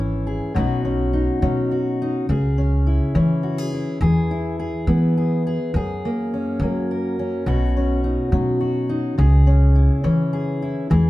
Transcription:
Already playing: G#1 E3 C#4
0.00 E4
0.27 G#4
0.54 B1 B2 F#3 C#4 D#4 F#4
0.85 C#4
1.13 D#4
1.42 B2 F#3 C#4
1.71 F#4
2.02 D#4
2.29 C#2 C#3 G#4
2.58 C#4
2.87 E4
3.15 C#3 E3 C#4
3.43 F#4
3.58 G#4
3.73 E4
4.01 E2 E3 G#4
4.31 E4
4.59 G#4
4.87 E3 B3 E4
5.17 G#4
5.47 G#4
5.74 F#2 G#4
6.05 A#3
6.34 C#4
6.60 F#3 A#3
6.91 A#4
7.19 C#4
7.46 B1 B2 F#4
7.77 C#4
8.04 D#4
8.32 B2 F#3 C#4
8.61 F#4
8.89 D#4
9.18 C#2 C#3 G#4
9.47 C#4
9.75 E4
10.04 C#3 E3 C#4
10.33 G#4
10.62 E4
10.90 E2 E3 G#4

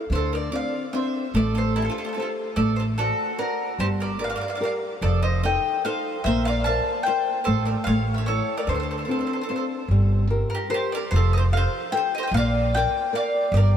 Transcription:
0.10 D2 D3 C5
0.15 A4
0.33 A#4 D5
0.52 C4 D4 F4 D5 F5
0.93 C4 D4 F4 C5 E5
1.34 A1 A3 A4 D5
1.55 A4 C5
1.76 E4 G4 A4 C5
1.82 F4 A4
1.90 F4 A4
1.98 F4 A4
2.05 F4 A4
2.13 F4 A4
2.17 G4 A4 C5
2.22 F4
2.56 A1 A3 A4 D5
2.76 A4 C5
2.98 F#4 A4 C5 D5
3.38 F#4 A#4 C5 D5
3.79 G1 G3 G4 C5
4.00 A#4 D5
4.19 F4 G4 A#4 D5
4.24 F5
4.29 D5 F5
4.36 D5 F5
4.41 D5 F5
4.48 D5 F5
4.55 D5 F5
4.60 F4 G4 A#4 D5
4.65 F5
5.01 F1 F3 A4 D5
5.22 C5 D#5
5.43 D#4 F4 A4 D#5 G5
5.85 D#4 F4 A4 C5 F5
6.24 A#1 A#3 C5 E5
6.45 D5 F5
6.64 F4 A#4 C5 F5 A5
7.03 F4 C5 G5
7.08 A#4 C5
7.44 A1 A3 A4 C5
7.65 A#4 D5
7.84 A1 C#5 F5
7.89 A3
8.14 C#5 E5
8.26 E4 A4 C#5
8.57 A#4 D5
8.67 D2 D3 A4 C5
8.74 A4 C5
8.80 A4 C5
8.91 A4 C5
8.98 A4 C5
9.05 C4 D4 A4 C5
9.09 F4 A4 C5
9.19 A4 C5
9.26 A4 C5
9.33 A4 C5
9.41 A4 C5
9.49 C4 D4 F4 A4 C5
9.56 A4 C5
9.88 G1 G3
10.30 F4 G4 A#4
10.50 A#4
10.55 G4
10.70 F4 G4 A#4 C5
10.74 G4
10.92 A#4 D5
11.11 F1 F3 C5
11.16 A4
11.33 D#5
11.37 C5
11.52 F4 G4 A4 F5
11.57 C5
11.92 F4 G4 A4 G5
11.97 C5
12.15 C5 D#5
12.23 G5
12.27 A#1 D#5
12.34 A#3 D5 F5
12.75 F4 A#4 D5 G5
13.13 F4 A#4 D5 F5
13.52 G1 G3 D5
13.57 A#4

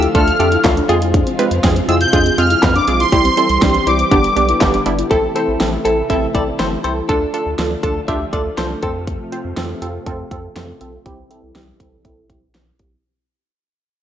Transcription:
Already playing: D3 F3 A3 F4
0.03 closed hi-hat
0.15 D2 A3 D4 F4 A4 F6, kick, closed hi-hat
0.28 closed hi-hat
0.40 F2 A3 D4 F4 G4 A4, closed hi-hat
0.52 E4, closed hi-hat
0.64 D2 A3 D4 F4 A4, kick, snare, clap, closed hi-hat
0.77 D4, closed hi-hat
0.89 F2 C3 G#3 C4 F4 G#4, closed hi-hat
1.02 E4, closed hi-hat
1.14 D4, kick, closed hi-hat
1.26 C4, closed hi-hat
1.39 G#3 C4 F4 B4, closed hi-hat
1.51 F2, closed hi-hat
1.64 F2 G#3 C4 D4 F4 G#4, kick, snare, closed hi-hat
1.76 closed hi-hat
1.88 F2 G#3 C4 E4 F4 G#4 E6, closed hi-hat
2.01 G6, closed hi-hat
2.13 F2 G#3 C4 D4 F4 G#4, kick, closed hi-hat
2.26 closed hi-hat
2.38 F2 G#3 C4 F4 G#4 F6, closed hi-hat
2.50 E4, closed hi-hat
2.63 F2 G#3 C4 F4 B4, kick, snare, clap, closed hi-hat
2.75 D4 D6, closed hi-hat
2.88 B1 G#3 C4 F4 G#4, closed hi-hat
3.00 E4 C6, closed hi-hat
3.12 C2 E3 G3 C4 E4 G4, kick, closed hi-hat
3.25 C4, closed hi-hat
3.37 G3 C4 E4 A4, closed hi-hat
3.49 C2, closed hi-hat
3.62 C2 G3 C4 D4 E4 G4, kick, snare, closed hi-hat
3.75 closed hi-hat
3.87 C2 G3 C4 E4 G4 D6, closed hi-hat
3.99 closed hi-hat
4.11 G1 D3 G3 B3 D4 G4, kick, closed hi-hat
4.24 closed hi-hat
4.36 B1 G3 B3 D4 G4, closed hi-hat
4.49 E4, closed hi-hat
4.61 G1 G3 B3 D4 G4, kick, snare, clap, closed hi-hat
4.74 D4, closed hi-hat
4.86 G1 G3 B3 D4 E4, closed hi-hat
4.98 E4, closed hi-hat
5.11 A1 C3 E3 A3 C4 E4 A4, kick, closed hi-hat
5.35 C4 E4 A4 C5, closed hi-hat
5.48 A1
5.60 A1 C4 E4 A4, snare, closed hi-hat
5.85 A1 C4 E4 A4, closed hi-hat
6.10 A1 C4 E4 A4 E5, kick, closed hi-hat
6.35 A1 C4 E4 A4 D5, kick, closed hi-hat
6.59 G1 C4 E4 A4 C5, snare, closed hi-hat
6.84 C2 C4 E4 A4 C5, closed hi-hat
7.09 D2 D3 F3 A3 D4 F4 A4, kick, closed hi-hat
7.34 D4 F4 A4, closed hi-hat
7.46 D2
7.59 D2 D4 F4 A4, snare, closed hi-hat
7.83 D2 D4 F4 A4, kick, closed hi-hat
8.08 D2 D4 F4 G4 E5, kick, closed hi-hat
8.33 D2 D4 F4 A4 D5, kick, closed hi-hat
8.58 C2 D4 F4 A4 C5, snare, closed hi-hat
8.83 F2 C3 C4 F4 A4, kick, closed hi-hat
9.07 kick, closed hi-hat
9.32 C4 F4 C5, closed hi-hat
9.45 F2
9.57 F2 C4 F4 A4, snare, closed hi-hat
9.82 F2 C4 F4 A4, closed hi-hat
10.06 F2 C4 F4 A4, kick, closed hi-hat
10.31 F2 C4 F4 A4, kick, closed hi-hat
10.56 F2 C4 F4 A4, snare, closed hi-hat
10.81 B1 C4 F4 A4, closed hi-hat
11.06 C2 E3 G3 C4 E4 G4, kick, closed hi-hat
11.31 C4 E4 A4, closed hi-hat
11.43 C2
11.55 C2 C4 E4 G4, snare, closed hi-hat
11.80 C2 C4 E4 A4, kick, closed hi-hat
12.05 C2 C4 E4 A4, kick, closed hi-hat
12.30 C2 C4 E4 G4, kick, closed hi-hat
12.54 B1 C4 E4 G4, snare, closed hi-hat
12.79 B1 C4 E4 G4, kick, closed hi-hat

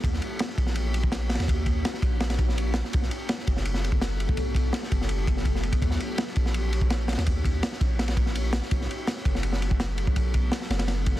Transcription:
0.04 D#2 A#3 C#4 D#4 F#4 C#5, kick, ride
0.13 snare
0.22 ride
0.39 snare, ride
0.49 snare
0.58 A#1, kick, ride
0.67 snare
0.75 ride
0.94 ride
1.03 kick
1.12 snare, ride
1.29 snare, ride
1.35 snare, ride
1.39 D#2, snare, ride
1.48 A#3 C#4 D#4 F#4 C#5, kick, ride
1.66 kick, ride
1.85 snare, ride
1.94 snare
2.02 A#1, kick, ride
2.20 snare, ride
2.30 snare, ride
2.39 kick, ride
2.49 snare
2.58 ride
2.74 snare, ride
2.84 snare
2.93 B1 F#3 A3 B3 D4 A4, kick, ride
3.02 snare
3.11 ride
3.29 snare, ride
3.38 snare
3.47 F#1, kick, ride
3.57 snare
3.65 ride
3.74 snare
3.84 ride
3.92 kick
4.01 snare, ride
4.20 ride
4.29 B1, kick
4.37 F#3 A3 B3 D4 A4, kick, ride
4.55 kick, ride
4.73 snare, ride
4.83 snare
4.92 F#1, kick, ride
5.01 snare
5.09 ride
5.27 kick, ride
5.37 snare
5.45 kick, ride
5.55 snare
5.63 ride
5.73 kick, ride
5.82 D#2 A#3 C#4 D#4 F#4 C#5, kick, ride
5.91 snare
6.00 ride
6.18 snare, ride
6.27 snare
6.36 A#1, kick, ride
6.46 snare
6.54 ride
6.73 ride
6.81 kick
6.90 snare, ride
7.08 snare, ride
7.13 snare, ride
7.18 D#2, snare, ride
7.26 A#3 C#4 D#4 F#4 C#5, kick, ride
7.45 kick, ride
7.63 snare, ride
7.72 snare
7.81 A#1, kick, ride
7.99 snare, ride
8.08 snare, ride
8.17 kick, ride
8.26 snare
8.35 ride
8.53 snare, ride
8.62 snare
8.71 B1 F#3 A3 B3 D4 A4, kick, ride
8.81 snare
8.91 ride
9.07 snare, ride
9.16 snare
9.25 F#1, kick, ride
9.35 snare
9.43 ride
9.53 snare
9.62 ride
9.71 kick
9.80 snare, ride
9.98 ride
10.07 B1, kick
10.16 F#3 A3 B3 D4 A4, kick, ride
10.34 kick, ride
10.52 snare, ride
10.62 snare
10.70 F#1, snare, ride
10.79 snare, ride
10.88 snare, ride
11.06 kick, ride
11.16 snare

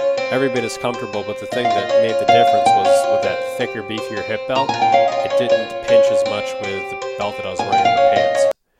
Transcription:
Already playing: C5
0.00 F4
0.17 C4
0.56 G4
0.94 C5
1.13 C4
1.51 F4 D#5
1.65 F5
1.70 F4
1.78 D#5
1.89 C#4 C#5
2.09 F4
2.28 C#4 F5
2.47 F4
2.66 G5
2.85 C#4 F5
3.04 F4
3.23 C4 C5
3.60 G4
3.98 C5
4.17 C4
4.55 F4 A#5
4.69 G#5
4.74 F4
4.82 G5
4.92 C#4 F5
5.08 D#5
5.12 F4
5.20 C#5
5.30 C#4
5.50 F4 C#5
5.88 C#4
6.07 F4
6.26 C4
6.64 G4
7.02 C5
7.21 C4
7.59 F4 G#5
7.72 G5
7.78 F4
7.85 F5
7.97 C#4
8.16 F4 D#5
8.35 C#4

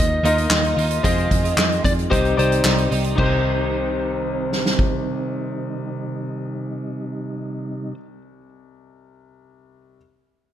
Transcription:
Already playing: D#2 D#3 A#3 D#4 F4 A#4 D#5
0.00 D#5
0.23 D#2 D#3 A#3 D#4 F4 A#4 D#5, closed hi-hat
0.38 closed hi-hat
0.50 D#2 D#3 A#3 D#4 F4, snare, clap
0.64 closed hi-hat
0.77 D#2 D#3 A#3 D#4 F4, open hi-hat
0.91 closed hi-hat
1.03 F2 C3 D#3 F3 G#3 C4 D#4 F4 G#4 C5 D#5, kick, closed hi-hat
1.18 closed hi-hat
1.31 F2, kick, closed hi-hat
1.43 D#3 G#3 C4 F4, closed hi-hat
1.57 F2, snare, clap
1.72 closed hi-hat
1.84 F2 D5, kick, closed hi-hat
1.99 closed hi-hat
2.10 C2 C3 D#3 G3 C4 D#4 G4 C5 D#5, kick, closed hi-hat
2.25 closed hi-hat
2.37 C2 D#3 C4 D#4 G4 C5 D5, closed hi-hat
2.52 closed hi-hat
2.64 C2 D#3 C4 D#4 G4, snare, clap
2.78 closed hi-hat
2.91 C2 D#3 C4 D#4 G4, open hi-hat
3.04 closed hi-hat
3.15 C2 C3 D#3 G3 D#4 G4, kick, crash
3.19 C4 C5
3.23 D#4 G4
4.52 snare
4.66 snare
4.79 kick

